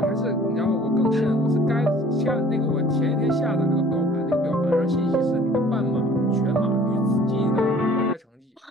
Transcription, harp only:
\new Staff \with { instrumentName = "Harp" } { \time 4/4 \key d \dorian \tempo 4 = 147 a4. a4 a8 a4 | c'4. c'4 c'8 c'4 | c'4. c'4 c'8 c'4 | c'4. b4 b8 b4 |
a4. a4 a8 a4 | }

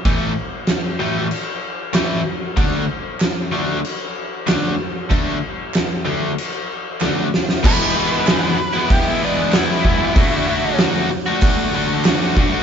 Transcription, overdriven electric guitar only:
\new Staff \with { instrumentName = "Overdriven electric guitar" } { \time 4/4 \key d \lydian \tempo 4 = 95 <a, e a>8 r4 <a, e a>8 r4 <a, e a>8 r8 | <d a d'>8 r4 <d a d'>8 r4 <d a d'>8 r8 | <d a d'>8 r4 <d a d'>8 r4 <d a d'>8 r8 | <e gis b e'>16 <gis b e'>16 <e gis b e'>8 <e gis b e'>16 <gis b e'>8 <gis b e'>8. <e gis b e'>8 <e gis b e'>16 <gis b e'>16 <e gis b e'>16 <gis b e'>16 |
<d a d' fis'>16 <a d' fis'>16 <d a d' fis'>8 <d a d' fis'>16 <a d' fis'>8 <a d' fis'>8. <d a d' fis'>8 <d a d' fis'>16 <a d' fis'>16 <d a d' fis'>16 <a d' fis'>16 | }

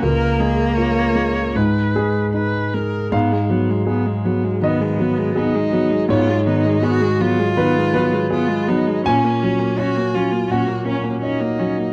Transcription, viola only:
\new Staff \with { instrumentName = "Viola" } { \time 4/4 \key gis \dorian \tempo 4 = 81 ais'8 gis'8 cis''4 b'4 b'8 ais'8 | b16 gis16 b16 gis16 b16 gis16 b16 gis16 b16 gis16 b16 gis16 b16 gis16 b16 gis16 | b16 gis16 b16 gis16 b16 gis16 b16 gis16 b16 gis16 b16 gis16 b16 gis16 b16 gis16 | cis'16 ais16 cis'16 ais16 cis'16 ais16 cis'16 ais16 cis'16 ais16 cis'16 ais16 cis'16 ais16 cis'16 ais16 | }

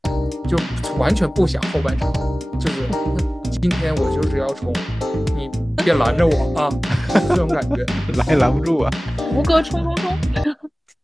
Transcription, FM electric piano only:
\new Staff \with { instrumentName = "FM electric piano" } { \time 4/4 \key c \dorian \tempo 4 = 115 << { r1 | r1 | r2. <ees' a'>16 <g' c''>16 <a' ees''>16 <g' c''>16~ | <g' c''>16 r2. r8. |
r1 | } \\ { <d' ees' g' bes'>8. r8. <d' ees' g' bes'>4~ <d' ees' g' bes'>16 r4 <d' ees' g' bes'>16 | <d' ees' g' a' bes'>8. r8. <d' ees' g' bes'>4~ <d' ees' g' bes'>16 r8. <c' ees' g' aes' a'>8~ | <c' ees' g' aes' a'>4 r8 <c' ees' g' a'>4~ <c' ees' g' a'>16 r4 r16 | <c' d' f' g'>8. r8. <c' d' f' g'>4~ <c' d' f' g'>16 r4 <c' d' f' bes'>16 |
<bes d' ees' g'>8. r8. <bes d' ees' g'>4~ <bes d' ees' g'>16 r4 <bes d' ees' g'>16 | } >> }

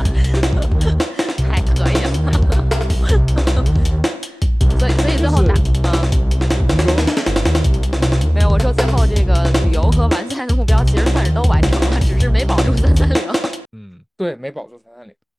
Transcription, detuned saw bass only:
\new Staff \with { instrumentName = "Detuned saw bass" } { \clef bass \time 4/4 \key c \minor \tempo 4 = 158 c,4. ees,4 r4 c,8 | c,4. ees,4 c,4.~ | c,4. ees,4 r4. | c,4. ees,4 c,4.~ |
c,4. ees,4 r8 g,,8 ees,8 | c,4. ees,4 c,4.~ | c,4. ees,4 r4. | c,4. ees,4 c,4.~ |
c,4. ees,4 r4. | }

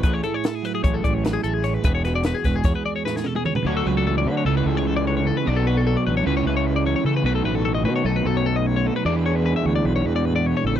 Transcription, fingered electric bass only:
\new Staff \with { instrumentName = "Fingered electric bass" } { \clef bass \time 9/8 \key a \major \tempo 4. = 100 a,,8 r4. a,,8 a,,4 a,,4 | e,,4. e,,8 e,16 r2 r16 | d,8 cis,4 d8 cis,8 cis,2 | b,,4. a,,8 cis,8 cis,4. cis8 |
b,,8 a,,4 b,8 b,,8 b,,2 | e,4. d,8 b,,8 e,4. a,,8 | }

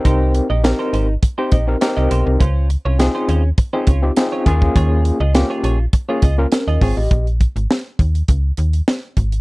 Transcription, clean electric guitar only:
\new Staff \with { instrumentName = "Clean electric guitar" } { \time 4/4 \key des \lydian \tempo 4 = 102 <ees' g' c''>8 r16 <ees' g' ees''>16 r16 <ees' g' c''>16 <ees' g' c''>16 r8 <ees' g' c''>16 <ees' g' ees''>16 r8 <ees' g' ees''>16 <ees' g' c''>16 r16 | <des' f' c''>8 r16 <des' f' des''>16 r16 <des' f' c''>16 <des' f' c''>16 r8 <des' f' c''>16 <des' f' des''>16 r8 <des' f' des''>16 <f' aes' des''>16 r16 | <f' aes' des''>8 r16 <f' aes' ees''>16 r16 <f' aes' des''>16 <f' aes' des''>16 r8 <f' aes' des''>16 <f' aes' ees''>16 r8 <f' aes' ees''>16 <f' aes' des''>16 r16 | r1 | }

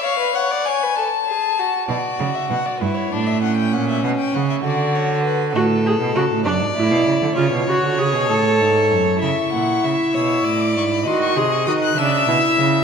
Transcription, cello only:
\new Staff \with { instrumentName = "Cello" } { \clef bass \time 6/8 \key b \minor \tempo 4. = 65 r2. | b,8 cis8 b,8 g,8 a,4 | ais,8 b,8 cis8 d4. | a,8. b,16 cis16 a,16 fis,16 gis,16 a,16 b,16 cis16 d16 |
cis16 b,16 cis16 d16 cis16 b,16 a,8 gis,8 fis,8 | cis8 ais,8 cis8 b,8 a,8 gis,8 | dis8 bis,8 dis8 cis8 b,8 cis8 | }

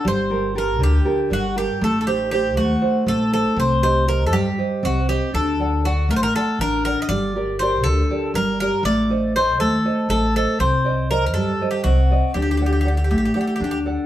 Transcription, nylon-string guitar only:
\new Staff \with { instrumentName = "Nylon-string guitar" } { \time 7/8 \key g \minor \tempo 4 = 120 g8 <g' a' bes'>8 <g' a' bes'>8 d8 <g' a' bes'>8 g8 <g' a' bes'>8 | a8 <ees' a' c''>8 <ees' a' c''>8 a8 <ees' a' c''>8 a8 <ees' a' c''>8 | c'8 <g' c'' ees''>8 <g' c'' ees''>8 g8 <g' c'' ees''>8 c'8 <g' c'' ees''>8 | d'8 <a' d'' fis''>8 <a' d'' fis''>8 a8 <a' d'' fis''>8 d'8 <a' d'' fis''>8 |
g8 <g' bes' d''>8 <g' bes' d''>8 d8 <g' bes' d''>8 g8 <g' bes' d''>8 | a8 <a' c'' ees''>8 <a' c'' ees''>8 a8 <a' c'' ees''>8 a8 <a' c'' ees''>8 | c'8 <c'' d'' ees''>8 <c'' d'' ees''>8 g8 <c'' d'' ees''>8 c'8 <c'' d'' ees''>8 | d'8 <a' d'' fis''>8 <a' d'' fis''>8 a8 <a' d'' fis''>8 d'8 <a' d'' fis''>8 | }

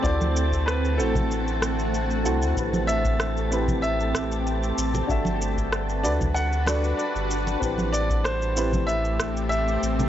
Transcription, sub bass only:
\new Staff \with { instrumentName = "Sub bass" } { \clef bass \time 4/4 \key a \dorian \tempo 4 = 95 d,4. a,,2 c,16 d,16 | a,,2.~ a,,8 a,,8 | g,,4. d,4. r16 g,,8. | a,,2.~ a,,8 a,,8 | }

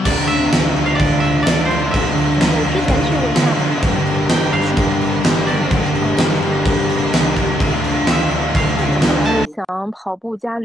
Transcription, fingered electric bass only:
\new Staff \with { instrumentName = "Fingered electric bass" } { \clef bass \time 4/4 \key d \minor \tempo 4 = 127 d,4 d,8 d,8 d,4 d,4 | d,8 d,8 d,8 d,8 d,4 d4 | g,,4 g,,8 g,,8 g,,4 g,,4 | g,,8 g,,8 g,,8 g,,8 g,,4 cis,4 |
d,4 d,8 d,8 d,4 d,4 | }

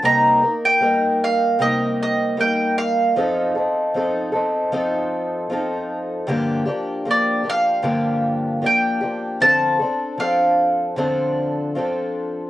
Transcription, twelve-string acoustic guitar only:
\new Staff \with { instrumentName = "Twelve-string acoustic guitar" } { \time 4/4 \key g \minor \tempo 4 = 77 <c g bes ees' bes'>8 <bes ees' bes'>8 <g bes ees' bes'>4 <c g bes ees' bes'>4 <g bes ees' bes'>4 | <f c' ees' a'>8 <c' ees' a'>8 <f c' ees' a'>8 <c' ees' a'>8 <f c' ees' a'>4 <f c' ees' a'>4 | <g, d f bes d' g'>8 <f bes d' g'>8 <f bes d' g'>8 <f bes d' g'>8 <g, d f bes d' g'>4 <f bes d' g'>8 <f bes d' g'>8 | <d f c' d' a'>8 <c' d' a'>8 <f c' d' a'>4 <d f c' d' a'>4 <f c' d' a'>4 | }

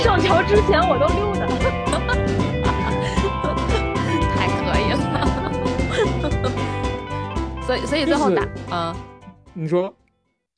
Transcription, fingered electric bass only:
\new Staff \with { instrumentName = "Fingered electric bass" } { \clef bass \time 4/4 \key g \mixolydian \tempo 4 = 115 g,,8. d,4 g,,16 f,,8 f,,4 c,8 | g,,8. d,4 b,,16 c,8 c,4 g,8 | g,,8. d,4 g,,16 f,,8 f,,4 c,8 | g,,4. g,,16 g,16 c,2 |
g,,4. g,,16 g,,16 f,,2 | }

